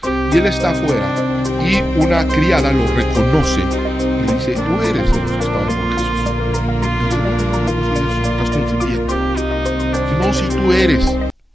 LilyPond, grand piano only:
\new Staff \with { instrumentName = "Grand piano" } { \time 4/4 \key c \minor \tempo 4 = 106 c'8 g'8 c'8 c''8 c'8 g'8 c'8 c''8 | c'8 g'8 c'8 c''8 c'8 g'8 c'8 c''8 | bes8 f'8 bes8 bes'8 bes8 f'8 bes8 bes'8 | bes8 f'8 bes8 bes'8 bes8 d''8 d''8 f'8 |
c'8 g'8 c'8 c''8 c'8 g'8 c'8 c''8 | }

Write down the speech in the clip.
y él está afuera, y una criada lo reconoce y le dice, tú eres de los que estaban con Jesús. Y él dice, no, no, no, yo no soy de esos, me estás confundiendo. Dice, no, sí, tú eres.